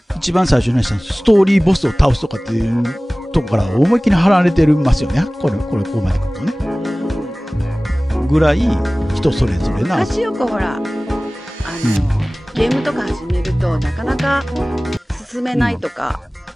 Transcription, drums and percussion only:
11.97 kick loud
11.97 closed hi-hat medium
12.20 snare soft
12.34 closed hi-hat medium
12.57 snare soft
12.71 snare loud
12.71 closed hi-hat medium
13.08 closed hi-hat medium
13.30 kick medium
13.45 closed hi-hat medium
13.82 closed hi-hat medium
14.19 snare loud
14.19 closed hi-hat medium
14.41 closed hi-hat soft
14.56 closed hi-hat medium
14.78 closed hi-hat soft
14.93 closed hi-hat medium

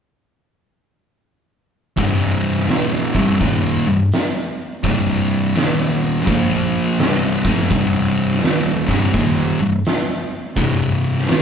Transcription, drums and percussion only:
1.97 kick loud
1.97 open hi-hat soft
2.58 snare soft
2.69 snare loud
2.69 open hi-hat medium
3.15 kick loud
3.41 kick loud
3.41 open hi-hat medium
4.12 snare loud
4.12 open hi-hat medium
4.84 kick loud
4.84 open hi-hat soft
5.56 snare loud
5.56 open hi-hat medium
6.27 kick loud
6.27 open hi-hat soft
6.99 snare loud
6.99 open hi-hat soft
7.45 kick loud
7.59 snare soft
7.71 kick loud
7.71 open hi-hat soft
8.32 snare soft
8.43 snare loud
8.43 open hi-hat medium
8.88 kick medium
9.14 kick loud
9.14 open hi-hat medium
9.85 snare loud
9.85 open hi-hat medium
10.57 kick loud
10.57 open hi-hat medium
11.17 snare soft
11.28 snare loud
11.28 open hi-hat medium

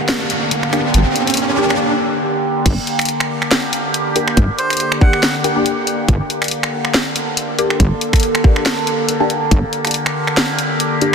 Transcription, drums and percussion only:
0.09 snare loud
0.09 closed hi-hat medium
0.30 closed hi-hat medium
0.51 closed hi-hat medium
0.63 finger snap medium
0.73 finger snap soft
0.73 closed hi-hat medium
0.94 closed hi-hat medium
1.16 closed hi-hat medium
1.27 closed hi-hat soft
1.30 closed hi-hat medium
1.34 closed hi-hat medium
1.37 closed hi-hat medium
1.70 finger snap medium
2.66 kick loud
2.66 closed hi-hat medium
2.66 crash loud
2.87 closed hi-hat medium
2.99 finger snap medium
2.99 closed hi-hat medium
3.01 closed hi-hat medium
3.05 closed hi-hat medium
3.09 closed hi-hat medium
3.20 finger snap medium
3.42 finger snap medium
3.51 snare loud
3.51 closed hi-hat medium
3.73 closed hi-hat medium
3.94 closed hi-hat medium
4.16 closed hi-hat medium
4.28 finger snap medium
4.37 kick loud
4.37 closed hi-hat medium
4.59 closed hi-hat medium
4.70 finger snap medium
4.70 closed hi-hat medium
4.73 closed hi-hat medium
4.77 closed hi-hat medium
4.80 closed hi-hat medium
4.92 finger snap medium
5.01 kick loud
5.13 finger snap medium
5.23 snare loud
5.23 closed hi-hat medium
5.44 closed hi-hat medium
5.66 closed hi-hat medium
5.87 closed hi-hat medium
6.08 kick loud
6.08 closed hi-hat medium
6.30 closed hi-hat medium
6.42 finger snap medium
6.42 closed hi-hat soft
6.44 closed hi-hat medium
6.48 closed hi-hat medium
6.51 closed hi-hat medium
6.63 finger snap medium
6.85 finger snap medium
6.94 snare loud
6.94 closed hi-hat medium
7.16 closed hi-hat medium
7.37 closed hi-hat medium
7.59 closed hi-hat medium
7.70 finger snap medium
7.80 kick loud
7.80 closed hi-hat medium
8.01 closed hi-hat medium
8.13 finger snap medium
8.13 kick medium
8.13 closed hi-hat soft
8.16 closed hi-hat medium
8.20 closed hi-hat medium
8.23 closed hi-hat medium
8.35 finger snap medium
8.44 kick loud
8.56 finger snap medium
8.66 snare loud
8.66 closed hi-hat medium
8.87 closed hi-hat medium
9.09 closed hi-hat medium
9.30 closed hi-hat medium
9.51 kick loud
9.51 closed hi-hat medium
9.73 closed hi-hat medium
9.85 finger snap medium
9.85 closed hi-hat soft
9.87 closed hi-hat medium
9.91 closed hi-hat medium
9.94 closed hi-hat medium
10.06 finger snap medium
10.27 finger snap medium
10.37 snare loud
10.37 closed hi-hat medium
10.59 closed hi-hat medium
10.80 closed hi-hat medium
11.01 closed hi-hat soft

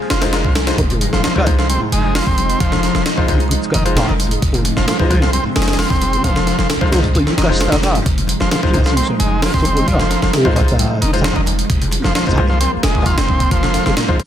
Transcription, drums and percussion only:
0.10 snare loud
0.10 closed hi-hat medium
0.22 snare loud
0.22 closed hi-hat medium
0.33 snare loud
0.33 closed hi-hat medium
0.45 kick medium
0.55 snare loud
0.55 closed hi-hat medium
0.55 high conga medium
0.67 snare loud
0.67 closed hi-hat medium
0.78 kick loud
0.78 closed hi-hat medium
0.90 closed hi-hat soft
0.90 low conga medium
1.01 closed hi-hat medium
1.01 muted conga medium
1.13 snare soft
1.13 high conga medium
1.24 snare loud
1.24 closed hi-hat medium
1.36 kick medium
1.46 kick medium
1.46 closed hi-hat medium
1.46 muted conga medium
1.46 low conga medium
1.59 snare soft
1.69 closed hi-hat medium
1.69 high conga medium
1.92 closed hi-hat medium
2.15 snare loud
2.15 open hi-hat medium
2.27 kick medium
2.38 closed hi-hat medium
2.38 high conga medium
2.50 closed hi-hat soft
2.60 kick loud
2.60 closed hi-hat medium
2.72 snare medium
2.72 low conga medium
2.83 snare soft
2.83 closed hi-hat medium
2.95 snare soft
2.95 high conga medium
3.06 snare loud
3.06 closed hi-hat medium
3.18 kick medium
3.28 kick medium
3.28 closed hi-hat medium
3.28 muted conga medium
3.28 low conga medium
3.40 closed hi-hat soft
3.51 closed hi-hat medium
3.51 high conga medium
3.74 closed hi-hat medium
3.86 closed hi-hat soft
3.97 snare loud
3.97 closed hi-hat medium
4.09 muted conga medium
4.19 closed hi-hat medium
4.19 high conga medium
4.31 closed hi-hat soft
4.42 kick loud
4.42 closed hi-hat medium
4.54 closed hi-hat soft
4.54 low conga medium
4.65 closed hi-hat medium
4.65 muted conga medium
4.77 snare soft
4.77 high conga medium
4.88 snare loud
4.88 closed hi-hat medium
5.00 kick loud
5.10 kick medium
5.10 closed hi-hat medium
5.10 muted conga medium
5.10 low conga medium
5.22 snare soft
5.33 closed hi-hat medium
5.33 high conga medium
5.56 snare medium
5.56 closed hi-hat medium
5.62 snare medium
5.62 closed hi-hat medium
5.68 snare medium
5.68 closed hi-hat medium
5.73 snare medium
5.73 closed hi-hat medium
5.79 snare loud
5.79 open hi-hat medium
5.90 kick medium
6.02 closed hi-hat medium
6.02 high conga medium
6.13 closed hi-hat soft
6.24 kick loud
6.24 closed hi-hat medium
6.36 snare medium
6.36 low conga medium
6.47 snare soft
6.47 closed hi-hat medium
6.59 snare soft
6.59 high conga medium
6.70 snare loud
6.70 closed hi-hat medium
6.81 kick medium
6.92 snare loud
6.92 closed hi-hat medium
6.92 muted conga medium
6.92 low conga medium
7.04 kick medium
7.15 kick medium
7.15 closed hi-hat medium
7.15 high conga medium
7.27 snare soft
7.38 snare loud
7.38 closed hi-hat medium
7.61 snare loud
7.61 closed hi-hat medium
7.72 snare loud
7.72 closed hi-hat medium
7.72 muted conga soft
7.83 snare medium
7.83 closed hi-hat medium
7.83 high conga medium
7.95 closed hi-hat soft
8.06 kick loud
8.06 closed hi-hat medium
8.18 closed hi-hat soft
8.18 low conga medium
8.28 closed hi-hat medium
8.28 muted conga medium
8.40 snare soft
8.40 high conga medium
8.51 snare loud
8.51 closed hi-hat medium
8.63 kick medium
8.73 kick medium
8.73 closed hi-hat medium
8.73 muted conga medium
8.73 low conga medium
8.86 snare soft
8.97 closed hi-hat medium
8.97 high conga medium
9.20 closed hi-hat medium
9.42 snare loud
9.42 open hi-hat medium
9.54 kick medium
9.65 closed hi-hat medium
9.65 high conga loud
9.77 closed hi-hat soft
9.88 kick loud
9.88 closed hi-hat medium
10.00 snare medium
10.00 low conga medium
10.11 snare soft
10.11 closed hi-hat medium
10.22 snare soft
10.22 high conga medium
10.33 snare loud
10.33 closed hi-hat medium
10.45 kick medium
10.56 kick medium
10.56 closed hi-hat medium
10.56 muted conga medium
10.56 low conga medium
10.68 closed hi-hat soft
10.79 closed hi-hat medium
10.79 high conga medium
11.02 closed hi-hat medium
11.14 closed hi-hat soft
11.24 snare loud
11.24 closed hi-hat medium
11.36 muted conga medium
11.46 closed hi-hat medium
11.46 high conga medium
11.59 closed hi-hat soft
11.70 kick loud
11.70 closed hi-hat medium
11.82 closed hi-hat soft
11.82 low conga medium
11.91 closed hi-hat medium
11.91 muted conga medium
12.04 snare soft
12.04 high conga medium
12.15 snare loud
12.15 closed hi-hat medium
12.27 kick medium
12.38 muted conga medium
12.38 low conga medium
12.60 closed hi-hat medium
12.60 high conga medium
12.83 snare loud
12.83 closed hi-hat medium
12.95 kick medium
13.06 kick medium
13.06 closed hi-hat medium
13.18 snare loud
13.18 closed hi-hat medium
13.28 kick medium
13.28 high conga medium
13.40 kick medium
13.40 closed hi-hat medium
13.51 kick loud
13.51 closed hi-hat medium
13.63 snare medium
13.63 low conga medium
13.74 snare soft
13.74 closed hi-hat medium
13.86 snare soft
13.86 high conga medium
13.97 snare loud
13.97 closed hi-hat medium
14.09 kick loud
14.19 kick medium
14.19 closed hi-hat medium
14.19 muted conga medium
14.19 low conga medium

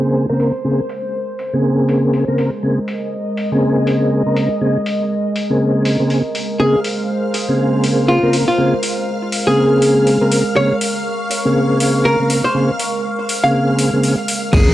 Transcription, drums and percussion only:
0.40 open hi-hat medium
0.89 open hi-hat loud
1.39 open hi-hat medium
1.89 open hi-hat loud
2.13 open hi-hat medium
2.38 open hi-hat loud
2.88 open hi-hat loud
3.37 open hi-hat loud
3.87 open hi-hat loud
4.37 open hi-hat loud
4.86 open hi-hat loud
5.36 open hi-hat loud
5.85 open hi-hat loud
6.10 open hi-hat medium
6.35 open hi-hat medium
6.84 open hi-hat loud
7.34 open hi-hat loud
7.84 open hi-hat loud
8.33 open hi-hat medium
8.83 open hi-hat loud
9.32 open hi-hat medium
9.82 open hi-hat loud
10.07 open hi-hat medium
10.32 open hi-hat loud
10.81 open hi-hat loud
11.31 open hi-hat medium
11.80 open hi-hat loud
12.30 open hi-hat medium
12.79 open hi-hat medium
13.29 open hi-hat medium
13.79 open hi-hat loud
14.03 open hi-hat medium
14.28 open hi-hat medium
14.53 kick loud
14.53 closed hi-hat medium
14.53 crash loud
14.53 tambourine soft

